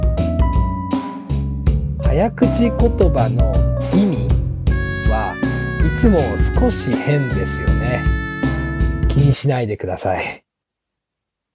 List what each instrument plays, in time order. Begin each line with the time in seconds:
Already playing: tine electric piano D#5
0.03 kick
0.17 double bass E2, tine electric piano F#3 G#3 C#4 D4 E5, closed hi-hat
0.39 tine electric piano B5, kick
0.53 double bass F#2, kick, closed hi-hat
0.91 snare, closed hi-hat
1.30 double bass C#2, closed hi-hat
1.67 double bass D2, tine electric piano C#3 E3 F#3, kick, closed hi-hat
2.00 tine electric piano C#5, closed hi-hat
2.05 tine electric piano D5, kick
2.42 double bass C2, tine electric piano E3 A#3 D4 E5, snare, closed hi-hat
2.65 tine electric piano C5
2.78 double bass E2, tine electric piano A#4, kick, closed hi-hat
3.01 tine electric piano C#5, kick
3.16 double bass B2, tine electric piano E3 A3 C#4, closed hi-hat
3.39 tine electric piano E5, kick
3.53 double bass B1, tine electric piano D5, kick, closed hi-hat
3.77 tine electric piano C#5, snare
3.91 tine electric piano B4, snare, closed hi-hat
4.15 double bass B1
4.29 double bass F1, kick, closed hi-hat
4.66 double bass F#1, tine electric piano E3 A3 C#4 F#4, kick, closed hi-hat
4.71 muted trumpet C#5
5.03 kick, closed hi-hat
5.30 muted trumpet D5
5.42 double bass B1, tine electric piano D#3 A3 B3 F#4, muted trumpet C#5, snare, closed hi-hat
5.80 double bass D#2, muted trumpet B4, kick, open hi-hat
6.03 muted trumpet A4, kick
6.17 double bass E2, tine electric piano F#3 C#4 D4 F#4, muted trumpet G#4, closed hi-hat
6.40 double bass F#2, kick
6.54 double bass F#2, muted trumpet F#4, kick, closed hi-hat
6.80 muted trumpet G#4
6.91 snare, closed hi-hat
6.95 muted trumpet B4
7.30 double bass C#2, muted trumpet A4, closed hi-hat
7.67 double bass D2, tine electric piano D3 F#3 C#4 E4, kick, closed hi-hat
8.04 kick, closed hi-hat
8.42 double bass C2, tine electric piano D3 A#3 C4 E4, snare, closed hi-hat
8.80 double bass E2, kick, closed hi-hat
9.03 kick
9.16 double bass B1, tine electric piano E3 B3 C#4 A4, closed hi-hat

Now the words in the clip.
早口言葉の意味はいつも少し変ですよね。気にしないでください。